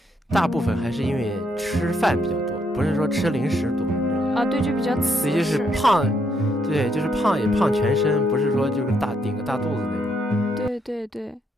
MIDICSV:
0, 0, Header, 1, 5, 480
1, 0, Start_track
1, 0, Key_signature, -4, "minor"
1, 0, Tempo, 714286
1, 216, Time_signature, 4, 2, 24, 8
1, 7176, End_track
2, 0, Start_track
2, 0, Title_t, "Ambient pad"
2, 0, Program_c, 0, 92
2, 218, Note_on_c, 0, 56, 57
2, 218, Note_on_c, 0, 68, 56
2, 219, Note_on_c, 0, 72, 55
2, 2110, Note_off_c, 0, 56, 0
2, 2110, Note_off_c, 0, 68, 0
2, 2111, Note_off_c, 0, 72, 0
2, 2134, Note_on_c, 0, 72, 57
2, 2137, Note_on_c, 0, 60, 56
2, 2139, Note_on_c, 0, 68, 56
2, 2140, Note_on_c, 0, 56, 54
2, 4028, Note_off_c, 0, 72, 0
2, 4029, Note_off_c, 0, 60, 0
2, 4031, Note_off_c, 0, 56, 0
2, 4031, Note_off_c, 0, 68, 0
2, 4049, Note_on_c, 0, 63, 58
2, 4049, Note_on_c, 0, 68, 57
2, 4051, Note_on_c, 0, 56, 57
2, 4052, Note_on_c, 0, 71, 54
2, 5946, Note_off_c, 0, 68, 0
2, 5947, Note_off_c, 0, 56, 0
2, 5972, Note_off_c, 0, 63, 0
2, 5972, Note_off_c, 0, 71, 0
2, 5977, Note_on_c, 0, 56, 55
2, 5979, Note_on_c, 0, 63, 57
2, 5980, Note_on_c, 0, 68, 54
2, 5980, Note_on_c, 0, 71, 58
2, 7176, Note_off_c, 0, 56, 0
2, 7176, Note_off_c, 0, 63, 0
2, 7176, Note_off_c, 0, 68, 0
2, 7176, Note_off_c, 0, 71, 0
2, 7176, End_track
3, 0, Start_track
3, 0, Title_t, "Synth pluck"
3, 0, Program_c, 1, 84
3, 215, Note_on_c, 1, 53, 59
3, 359, Note_off_c, 1, 53, 0
3, 457, Note_on_c, 1, 65, 45
3, 600, Note_off_c, 1, 65, 0
3, 700, Note_on_c, 1, 65, 43
3, 843, Note_off_c, 1, 65, 0
3, 1177, Note_on_c, 1, 53, 63
3, 1321, Note_off_c, 1, 53, 0
3, 1420, Note_on_c, 1, 65, 49
3, 1563, Note_off_c, 1, 65, 0
3, 1895, Note_on_c, 1, 56, 46
3, 2039, Note_off_c, 1, 56, 0
3, 2133, Note_on_c, 1, 53, 65
3, 2278, Note_off_c, 1, 53, 0
3, 2372, Note_on_c, 1, 65, 49
3, 2518, Note_off_c, 1, 65, 0
3, 2613, Note_on_c, 1, 65, 46
3, 2758, Note_off_c, 1, 65, 0
3, 3092, Note_on_c, 1, 53, 66
3, 3237, Note_off_c, 1, 53, 0
3, 3332, Note_on_c, 1, 65, 50
3, 3477, Note_off_c, 1, 65, 0
3, 3814, Note_on_c, 1, 56, 51
3, 3959, Note_off_c, 1, 56, 0
3, 4052, Note_on_c, 1, 56, 64
3, 4198, Note_off_c, 1, 56, 0
3, 4293, Note_on_c, 1, 68, 48
3, 4438, Note_off_c, 1, 68, 0
3, 4532, Note_on_c, 1, 68, 45
3, 4677, Note_off_c, 1, 68, 0
3, 5014, Note_on_c, 1, 56, 70
3, 5158, Note_off_c, 1, 56, 0
3, 5256, Note_on_c, 1, 68, 46
3, 5400, Note_off_c, 1, 68, 0
3, 5739, Note_on_c, 1, 59, 49
3, 5882, Note_off_c, 1, 59, 0
3, 5978, Note_on_c, 1, 56, 61
3, 6122, Note_off_c, 1, 56, 0
3, 6220, Note_on_c, 1, 68, 46
3, 6362, Note_off_c, 1, 68, 0
3, 6460, Note_on_c, 1, 68, 44
3, 6603, Note_off_c, 1, 68, 0
3, 6934, Note_on_c, 1, 56, 67
3, 7078, Note_off_c, 1, 56, 0
3, 7176, End_track
4, 0, Start_track
4, 0, Title_t, "French horn section"
4, 0, Program_c, 2, 60
4, 217, Note_on_c, 2, 58, 54
4, 670, Note_off_c, 2, 58, 0
4, 691, Note_on_c, 2, 56, 41
4, 1173, Note_on_c, 2, 65, 51
4, 1174, Note_off_c, 2, 56, 0
4, 1894, Note_on_c, 2, 61, 49
4, 1895, Note_off_c, 2, 65, 0
4, 2135, Note_off_c, 2, 61, 0
4, 2140, Note_on_c, 2, 60, 48
4, 2606, Note_off_c, 2, 60, 0
4, 2614, Note_on_c, 2, 60, 51
4, 3085, Note_off_c, 2, 60, 0
4, 3096, Note_on_c, 2, 58, 54
4, 3570, Note_on_c, 2, 56, 56
4, 3576, Note_off_c, 2, 58, 0
4, 4053, Note_off_c, 2, 56, 0
4, 4053, Note_on_c, 2, 61, 67
4, 4531, Note_on_c, 2, 59, 52
4, 4535, Note_off_c, 2, 61, 0
4, 4901, Note_off_c, 2, 59, 0
4, 5016, Note_on_c, 2, 68, 63
4, 5721, Note_off_c, 2, 68, 0
4, 5739, Note_on_c, 2, 61, 50
4, 5977, Note_off_c, 2, 61, 0
4, 5979, Note_on_c, 2, 59, 43
4, 7176, Note_off_c, 2, 59, 0
4, 7176, End_track
5, 0, Start_track
5, 0, Title_t, "Cello section"
5, 0, Program_c, 3, 48
5, 208, Note_on_c, 3, 41, 40
5, 262, Note_off_c, 3, 41, 0
5, 448, Note_on_c, 3, 41, 27
5, 501, Note_off_c, 3, 41, 0
5, 688, Note_on_c, 3, 41, 30
5, 742, Note_off_c, 3, 41, 0
5, 1166, Note_on_c, 3, 41, 42
5, 1220, Note_off_c, 3, 41, 0
5, 1408, Note_on_c, 3, 41, 30
5, 1462, Note_off_c, 3, 41, 0
5, 1885, Note_on_c, 3, 41, 31
5, 1939, Note_off_c, 3, 41, 0
5, 2128, Note_on_c, 3, 41, 46
5, 2181, Note_off_c, 3, 41, 0
5, 2365, Note_on_c, 3, 41, 32
5, 2419, Note_off_c, 3, 41, 0
5, 2611, Note_on_c, 3, 41, 35
5, 2665, Note_off_c, 3, 41, 0
5, 3085, Note_on_c, 3, 41, 51
5, 3139, Note_off_c, 3, 41, 0
5, 3336, Note_on_c, 3, 41, 35
5, 3390, Note_off_c, 3, 41, 0
5, 3814, Note_on_c, 3, 41, 36
5, 3868, Note_off_c, 3, 41, 0
5, 4049, Note_on_c, 3, 44, 53
5, 4102, Note_off_c, 3, 44, 0
5, 4293, Note_on_c, 3, 44, 33
5, 4346, Note_off_c, 3, 44, 0
5, 4532, Note_on_c, 3, 44, 36
5, 4586, Note_off_c, 3, 44, 0
5, 5012, Note_on_c, 3, 44, 47
5, 5065, Note_off_c, 3, 44, 0
5, 5254, Note_on_c, 3, 44, 31
5, 5308, Note_off_c, 3, 44, 0
5, 5731, Note_on_c, 3, 44, 30
5, 5785, Note_off_c, 3, 44, 0
5, 5970, Note_on_c, 3, 44, 40
5, 6024, Note_off_c, 3, 44, 0
5, 6211, Note_on_c, 3, 44, 27
5, 6265, Note_off_c, 3, 44, 0
5, 6453, Note_on_c, 3, 44, 29
5, 6507, Note_off_c, 3, 44, 0
5, 6925, Note_on_c, 3, 44, 38
5, 6979, Note_off_c, 3, 44, 0
5, 7176, End_track
0, 0, End_of_file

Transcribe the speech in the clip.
大部分还是因为吃饭比较多，不是说吃零食多，你知道吗？啊，对，就比较所以瓷实。就是胖，对，就是胖也胖全身，不是说就是大顶个大肚子那种。对对对，